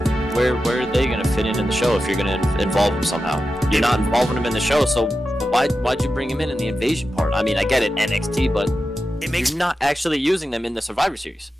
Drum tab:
HH |xxxxxxxx|xxxxxxxx|xxxxxxxx|xxxxxxxx|
SD |--o---o-|--o---o-|--------|--------|
BD |o--oo---|o---oo--|o--oo---|o---oo--|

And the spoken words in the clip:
Where where are they gonna fit in in the show if you're gonna in- involve them somehow? You're not involving them in the show, so why why'd you bring them in in the invasion part? I mean, I get it NXT, but it makes you're not actually using them in the Survivor Series.